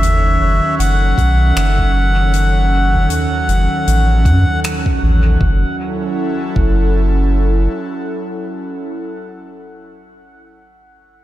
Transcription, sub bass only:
Already playing: F#1
0.41 F#1
0.79 F#1
1.18 B1
1.56 F#1
3.48 F#1
3.87 A1
4.25 F#2
5.02 A1
5.41 F#1
6.56 F#1

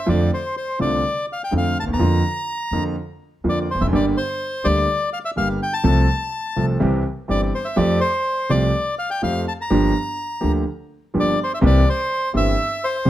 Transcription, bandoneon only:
0.09 D5
0.34 C5
0.57 C5
0.81 D5
1.33 F5
1.44 G5
1.57 F5
1.80 A5
1.93 A#5
3.49 D5
3.71 C5
3.81 E5
3.95 D5
4.17 C5
4.65 D5
5.13 F5
5.25 E5
5.37 F5
5.63 G5
5.73 A5
7.30 D5
7.55 C5
7.65 E5
7.77 D5
8.00 C5
8.50 D5
8.99 F5
9.10 G5
9.23 F5
9.48 A5
9.61 A#5
11.20 D5
11.44 C5
11.54 E5
11.66 D5
11.89 C5
12.37 E5
12.84 C5

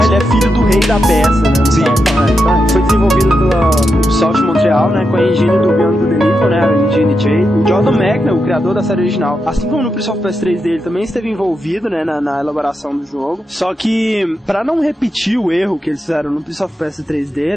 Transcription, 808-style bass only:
Already playing: D#2
0.20 B2
0.31 G#1
0.62 F#1
1.03 G#1
1.24 A1
1.45 C#2
1.55 C#2
1.96 A1
2.17 A2
2.27 A1
2.89 A1
3.20 A1
3.62 C#2
3.93 A1

